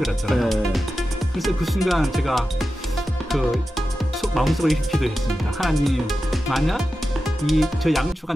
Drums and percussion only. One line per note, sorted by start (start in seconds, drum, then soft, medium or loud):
0.05 closed hi-hat medium
0.05 claves medium
0.18 cabasa soft
0.28 kick loud
0.28 percussion blips medium
0.51 closed hi-hat medium
0.51 percussion blips soft
0.51 cabasa soft
0.75 kick loud
0.75 snare loud
0.88 percussion blips medium
0.88 cabasa soft
0.88 claves medium
0.98 closed hi-hat medium
0.98 cabasa medium
1.11 percussion blips soft
1.11 cabasa medium
1.21 kick loud
1.21 cabasa soft
1.34 percussion blips medium
1.44 closed hi-hat loud
1.44 percussion blips medium
1.44 cabasa soft
1.68 kick loud
1.68 percussion blips soft
1.68 claves medium
1.81 cabasa soft
1.91 closed hi-hat loud
2.04 percussion blips medium
2.04 cabasa soft
2.14 kick loud
2.14 cabasa soft
2.27 percussion blips soft
2.37 closed hi-hat loud
2.51 cabasa soft
2.51 claves medium
2.61 kick loud
2.61 snare loud
2.61 percussion blips medium
2.61 cabasa soft
2.84 closed hi-hat loud
2.84 percussion blips soft
3.07 kick loud
3.07 cabasa soft
3.20 percussion blips medium
3.30 closed hi-hat medium
3.30 percussion blips medium
3.30 cabasa soft
3.30 claves medium
3.44 percussion blips soft
3.54 kick loud
3.67 cabasa soft
3.77 closed hi-hat medium
3.77 percussion blips medium
3.90 cabasa soft
4.00 kick loud
4.00 percussion blips soft
4.13 claves medium
4.24 closed hi-hat loud
4.24 cabasa soft
4.37 percussion blips medium
4.47 kick loud
4.47 snare loud
4.60 percussion blips soft
4.60 cabasa soft
4.70 closed hi-hat loud
4.70 cabasa soft
4.83 cabasa soft
4.93 kick loud
4.93 cabasa soft
5.06 percussion blips soft
5.06 percussion blips medium
5.06 claves medium
5.16 closed hi-hat medium
5.16 ride medium
5.16 percussion blips medium
5.16 cabasa soft
5.40 kick loud
5.40 percussion blips medium
5.53 cabasa soft
5.63 closed hi-hat medium
5.63 ride medium
5.63 percussion blips soft
5.76 cabasa soft
5.86 kick loud
5.86 cabasa soft
5.86 claves medium
5.99 percussion blips medium
6.10 closed hi-hat medium
6.10 ride medium
6.23 percussion blips soft
6.23 cabasa soft
6.33 kick loud
6.33 snare loud
6.33 cabasa soft
6.56 closed hi-hat medium
6.56 ride medium
6.56 percussion blips medium
6.69 claves medium
6.79 kick loud
6.79 percussion blips soft
6.79 cabasa soft
6.93 percussion blips medium
7.03 closed hi-hat medium
7.03 ride medium
7.03 percussion blips medium
7.03 cabasa soft
7.16 percussion blips medium
7.26 kick loud
7.39 percussion blips soft
7.39 cabasa soft
7.49 closed hi-hat medium
7.49 ride medium
7.49 claves medium
7.62 cabasa soft
7.72 kick loud
7.72 percussion blips medium
7.96 closed hi-hat medium
7.96 ride medium
7.96 percussion blips soft
7.96 cabasa soft